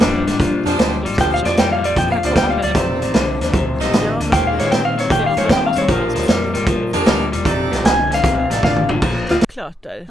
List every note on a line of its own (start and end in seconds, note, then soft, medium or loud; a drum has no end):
0.00 0.25 F2 medium
0.00 0.25 A#2 medium
0.00 0.25 G3 medium
0.00 0.11 D4 medium
0.00 0.77 D4 loud
0.00 0.11 G4 medium
0.00 0.11 G#4 medium
0.00 0.11 C5 medium
0.00 snare loud
0.00 closed hi-hat medium
0.27 0.39 G#2 medium
0.27 0.38 A#2 medium
0.27 0.39 G3 medium
0.27 snare soft
0.27 closed hi-hat medium
0.40 0.64 G2 medium
0.40 0.64 A#2 medium
0.40 0.64 F3 medium
0.40 kick loud
0.40 closed hi-hat medium
0.66 0.78 F2 medium
0.66 0.78 A#2 medium
0.66 0.78 F3 medium
0.66 1.00 D4 medium
0.66 1.00 G4 medium
0.66 1.01 G#4 medium
0.66 1.01 C5 loud
0.66 closed hi-hat medium
0.78 1.03 D2 medium
0.78 1.03 A#2 medium
0.78 1.03 G3 medium
0.78 snare loud
0.78 closed hi-hat medium
1.05 1.17 G#1 medium
1.05 1.17 A#2 medium
1.05 1.17 G3 medium
1.05 closed hi-hat medium
1.18 1.43 D2 medium
1.18 1.42 A#2 medium
1.18 1.42 F3 loud
1.18 1.68 D4 medium
1.18 1.69 G4 medium
1.18 1.69 G#4 medium
1.18 1.69 C5 medium
1.18 1.32 G5 medium
1.18 kick loud
1.18 snare soft
1.18 closed hi-hat medium
1.34 1.45 F5 medium
1.45 1.57 F2 medium
1.45 1.56 A#2 medium
1.45 1.57 F3 medium
1.45 1.58 D5 medium
1.45 snare soft
1.45 closed hi-hat medium
1.57 1.94 F2 medium
1.57 1.81 A#2 medium
1.57 1.82 G3 medium
1.57 1.71 G5 medium
1.57 snare loud
1.57 closed hi-hat medium
1.72 1.84 F5 medium
1.83 1.95 A#2 medium
1.83 1.95 G3 medium
1.83 1.97 D5 medium
1.83 closed hi-hat medium
1.96 2.21 F2 medium
1.96 2.20 A#2 medium
1.96 2.21 F3 medium
1.96 2.10 G5 medium
1.96 kick loud
1.96 closed hi-hat medium
2.12 2.24 F5 medium
2.23 2.35 D2 medium
2.23 2.35 A#2 medium
2.23 2.35 F3 medium
2.23 2.58 D4 medium
2.23 2.58 G4 medium
2.23 2.58 G#4 medium
2.23 2.58 C5 medium
2.23 2.38 D5 medium
2.23 closed hi-hat medium
2.35 2.60 D2 medium
2.35 2.60 A#2 medium
2.35 2.60 G3 medium
2.35 2.50 G5 medium
2.35 kick medium
2.35 snare loud
2.35 closed hi-hat medium
2.50 2.62 F5 medium
2.62 2.75 D2 medium
2.62 2.74 A#2 medium
2.62 2.75 G3 medium
2.62 2.76 D5 medium
2.62 closed hi-hat medium
2.75 3.00 F1 medium
2.75 2.99 F2 medium
2.75 2.99 C3 medium
2.75 3.25 D#4 medium
2.75 3.25 G4 medium
2.75 3.25 A4 medium
2.75 3.90 C5 loud
2.75 3.25 D5 medium
2.75 kick loud
2.75 snare soft
2.75 closed hi-hat medium
3.02 3.13 A1 medium
3.02 3.13 F2 medium
3.02 3.13 C3 medium
3.02 closed hi-hat medium
3.14 3.39 C2 medium
3.14 3.38 F2 medium
3.14 3.39 D3 medium
3.14 snare loud
3.14 closed hi-hat medium
3.41 3.52 D#2 medium
3.41 3.53 F2 medium
3.41 3.53 D3 medium
3.41 snare soft
3.41 closed hi-hat medium
3.53 3.78 D2 medium
3.53 3.78 F2 medium
3.53 3.78 C3 loud
3.53 kick loud
3.53 closed hi-hat medium
3.79 3.91 C2 medium
3.79 3.92 F2 medium
3.79 3.92 C3 medium
3.79 4.14 D#4 medium
3.79 4.14 G4 medium
3.79 4.14 A4 medium
3.79 4.14 D#5 loud
3.79 snare soft
3.79 closed hi-hat medium
3.92 4.17 A1 medium
3.92 4.17 F2 medium
3.92 4.17 D3 medium
3.92 snare loud
3.92 closed hi-hat medium
4.19 4.31 D2 medium
4.19 4.31 F2 medium
4.19 4.31 D3 loud
4.19 closed hi-hat medium
4.32 4.57 D#2 medium
4.32 4.56 D#3 medium
4.32 4.56 A#3 medium
4.32 4.82 C#4 medium
4.32 4.82 F4 medium
4.32 4.82 G4 medium
4.32 4.82 C5 medium
4.32 4.45 G5 medium
4.32 kick loud
4.32 snare soft
4.32 closed hi-hat medium
4.47 4.59 F5 medium
4.59 4.70 A#2 medium
4.59 4.70 D#3 medium
4.59 4.70 A#3 medium
4.59 4.72 C#5 medium
4.59 snare soft
4.59 closed hi-hat medium
4.71 5.07 A#2 medium
4.71 4.95 D#3 medium
4.71 4.95 C4 medium
4.71 4.84 G5 medium
4.71 snare loud
4.71 closed hi-hat medium
4.85 4.97 F5 medium
4.98 5.09 D#3 medium
4.98 5.09 C4 medium
4.98 5.11 C#5 medium
4.98 snare soft
4.98 closed hi-hat medium
5.10 5.35 A#2 medium
5.10 5.34 D#3 medium
5.10 5.34 A#3 medium
5.10 5.24 G5 medium
5.10 kick loud
5.10 closed hi-hat medium
5.26 5.38 F5 medium
5.36 5.48 G2 medium
5.36 5.48 D#3 medium
5.36 5.49 A#3 medium
5.36 5.71 C#4 medium
5.36 5.71 F4 medium
5.36 5.71 G4 medium
5.36 5.71 C5 medium
5.36 5.50 C#5 medium
5.36 closed hi-hat medium
5.49 5.74 G2 medium
5.49 5.73 D#3 medium
5.49 5.74 C4 loud
5.49 5.64 G5 medium
5.49 kick medium
5.49 snare loud
5.49 closed hi-hat medium
5.66 5.77 F5 medium
5.76 5.88 G2 medium
5.76 5.87 D#3 medium
5.76 5.88 C4 medium
5.76 5.90 C#5 medium
5.76 closed hi-hat medium
5.88 6.13 A#1 medium
5.88 6.12 A#2 medium
5.88 6.13 F3 loud
5.88 6.38 D4 medium
5.88 6.38 G4 medium
5.88 6.39 G#4 medium
5.88 7.04 A#4 loud
5.88 6.39 C5 medium
5.88 kick loud
5.88 closed hi-hat medium
6.14 6.27 D2 medium
6.14 6.26 A#2 medium
6.14 6.27 F3 medium
6.14 snare soft
6.14 closed hi-hat medium
6.28 6.52 F2 medium
6.28 6.52 A#2 medium
6.28 6.52 G3 medium
6.28 snare loud
6.28 closed hi-hat medium
6.54 6.66 G#2 medium
6.54 6.65 A#2 medium
6.54 6.66 G3 medium
6.54 closed hi-hat medium
6.66 6.91 G2 medium
6.66 6.91 A#2 medium
6.66 6.91 F3 loud
6.66 kick loud
6.66 closed hi-hat medium
6.93 7.06 F2 medium
6.93 7.05 A#2 medium
6.93 7.05 F3 medium
6.93 7.27 D4 loud
6.93 7.28 G4 medium
6.93 7.28 G#4 medium
6.93 7.28 A#4 loud
6.93 closed hi-hat medium
7.06 7.31 D2 medium
7.06 7.30 A#2 medium
7.06 7.30 G3 loud
7.06 snare loud
7.06 closed hi-hat medium
7.32 7.44 E1 medium
7.32 7.44 A#2 medium
7.32 7.44 G3 medium
7.32 closed hi-hat medium
7.45 7.70 F1 medium
7.45 7.70 F2 medium
7.45 7.70 C3 medium
7.45 7.95 D#4 medium
7.45 7.95 G4 medium
7.45 7.96 A4 medium
7.45 7.96 D5 medium
7.45 kick loud
7.45 closed hi-hat medium
7.72 7.84 C2 medium
7.72 7.83 F2 medium
7.72 7.84 C3 medium
7.72 snare soft
7.72 closed hi-hat medium
7.84 8.20 C2 medium
7.84 8.09 F2 medium
7.84 8.09 D3 medium
7.84 8.11 G#5 loud
7.84 snare loud
7.84 closed hi-hat medium
8.11 8.22 F2 medium
8.11 8.23 D3 medium
8.11 8.63 F5 medium
8.11 snare soft
8.11 closed hi-hat medium
8.24 8.48 C2 medium
8.24 8.48 F2 medium
8.24 8.48 C3 medium
8.24 kick loud
8.24 closed hi-hat medium
8.50 8.62 A1 medium
8.50 8.62 F2 medium
8.50 8.62 C3 medium
8.50 8.84 D#4 medium
8.50 8.84 G4 medium
8.50 8.84 A4 medium
8.50 8.85 D5 medium
8.50 snare soft
8.50 closed hi-hat medium
8.63 8.87 A1 medium
8.63 8.87 F2 medium
8.63 8.87 D3 loud
8.63 8.89 F5 loud
8.63 kick medium
8.63 snare medium
8.76 mid tom medium
8.89 9.01 A1 medium
8.89 9.01 F2 medium
8.89 9.01 D3 medium
8.89 floor tom loud
9.02 9.26 A#1 medium
9.02 9.26 A#2 medium
9.02 9.26 F3 medium
9.02 kick loud
9.02 crash loud
9.29 9.40 D2 medium
9.29 9.40 A#2 medium
9.29 9.40 F3 medium
9.29 9.36 F4 medium
9.29 snare soft
9.29 closed hi-hat medium
9.41 9.45 F2 medium
9.41 closed hi-hat medium